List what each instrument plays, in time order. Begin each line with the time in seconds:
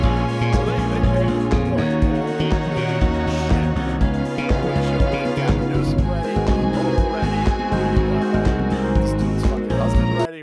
Already playing: tine electric piano A#2 A#3 F4 G#4 C#5, string section G#3 A#3 C#4, violin section F4 C#5 G#5
0.03 slap bass A#1, tine electric piano A#2 A#3 F4 G#4 B4, kick, closed hi-hat, muted conga
0.10 tine electric piano C#5
0.17 closed hi-hat
0.29 open hi-hat
0.41 slap bass A#2, closed hi-hat, high conga
0.52 tine electric piano A#2 A#3 F4 G#4 C#5, kick, snare, clap, muted conga
0.66 closed hi-hat, high conga, low conga
0.78 slap bass A#1, open hi-hat
0.91 closed hi-hat
1.02 slap bass A#1, tine electric piano A#2 A#3 F4 G#4 C#5, kick, closed hi-hat, low conga
1.16 closed hi-hat
1.28 slap bass A#1, open hi-hat, muted conga, high conga
1.40 closed hi-hat
1.51 slap bass F2, tine electric piano A#2 A#3 F4 G#4 C#5, kick, snare, clap
1.65 closed hi-hat, high conga
1.76 slap bass D#2, tine electric piano D#3 A#3 D#4 F#4 C#5, string section D#3 C#4 F#4, violin section D#4 C#5 F#5, open hi-hat, muted conga
1.90 closed hi-hat
2.02 kick, closed hi-hat, muted conga
2.15 closed hi-hat
2.27 open hi-hat, muted conga
2.40 slap bass D#3, closed hi-hat, high conga
2.50 tine electric piano D#3 A#3 D#4 F#4 C#5, kick, snare, clap, muted conga
2.63 closed hi-hat, high conga, low conga
2.76 slap bass A#2, open hi-hat, muted conga
2.89 closed hi-hat
3.00 slap bass D#2, tine electric piano D#3 A#3 D#4 F#4 C#5, kick, closed hi-hat, muted conga, low conga
3.14 closed hi-hat
3.27 slap bass D#2, open hi-hat, high conga
3.38 closed hi-hat
3.50 slap bass D#2, tine electric piano D#3 A#3 D#4 F#4 C5, kick, snare, clap
3.58 tine electric piano C#5
3.63 closed hi-hat, high conga
3.75 slap bass C2, open hi-hat, muted conga
3.89 closed hi-hat
4.00 slap bass C#2, tine electric piano C#3 B3 D#4 F4 C#5, string section C#3 B3 F4, violin section C#4 B4 F5, kick, closed hi-hat, muted conga
4.14 closed hi-hat
4.25 open hi-hat, muted conga
4.38 slap bass C#3, closed hi-hat, high conga
4.50 tine electric piano C#3 B3 D#4 E4 C#5, kick, snare, clap, muted conga
4.57 tine electric piano F4
4.63 closed hi-hat, high conga, low conga
4.76 slap bass C#2, open hi-hat, muted conga
4.87 closed hi-hat
4.99 tine electric piano C#3 B3 D#4 F4 C#5, kick, closed hi-hat, low conga
5.12 slap bass C#3, closed hi-hat
5.25 open hi-hat, muted conga, high conga
5.37 slap bass C#3, closed hi-hat
5.49 slap bass G#1, tine electric piano C#3 B3 D#4 F4 C#5, kick, snare, clap, muted conga
5.61 closed hi-hat, high conga
5.74 slap bass F#1, open hi-hat
5.86 slap bass G1, closed hi-hat
5.98 slap bass G#1, string section G#3 C4 F#4, violin section G#4 G#5, kick, closed hi-hat, muted conga
6.23 tine electric piano G#3 D#4 F#4 A#4 C5, open hi-hat, muted conga
6.36 slap bass G#1, tine electric piano G#3 D#4 F#4 A#4 B4, high conga
6.43 tine electric piano C5
6.48 slap bass C2, kick, snare, clap, closed hi-hat, muted conga
6.62 high conga, low conga
6.73 slap bass C2, open hi-hat, muted conga
6.85 tine electric piano G#3 D#4 F#4 A#4 B4
6.92 tine electric piano C5
6.98 kick, closed hi-hat, low conga
7.22 slap bass G#1, open hi-hat, muted conga, high conga
7.47 kick, snare, clap, closed hi-hat, muted conga
7.59 high conga
7.71 slap bass G1, tine electric piano G#3 D#4 F#4 A#4 C5, open hi-hat, muted conga, low conga
7.85 high conga
7.96 slap bass G#1, kick, closed hi-hat, muted conga
8.20 tine electric piano G#3 D#4 F#4 A#4 C5, open hi-hat, muted conga
8.33 slap bass G#1, tine electric piano G#3 D#4 F#4 A#4 C5, high conga
8.46 slap bass C2, kick, snare, clap, closed hi-hat, muted conga
8.59 high conga, low conga
8.70 slap bass C2, open hi-hat
8.83 tine electric piano G#3 D#4 F#4 A#4 C5
8.95 slap bass G#1, kick, closed hi-hat, low conga
9.20 slap bass G#1, open hi-hat, muted conga, high conga
9.44 kick, snare, clap, closed hi-hat, muted conga
9.57 high conga
9.69 slap bass A#1, tine electric piano A#2 A#3 F4 G#4 C5, string section A#3 C#4, violin section A#4 A#5, open hi-hat, low conga
9.77 tine electric piano C#5
9.84 high conga
9.95 kick, closed hi-hat, tambourine, muted conga
10.19 tine electric piano A#2 A#3 F4 G#4 C#5, open hi-hat, tambourine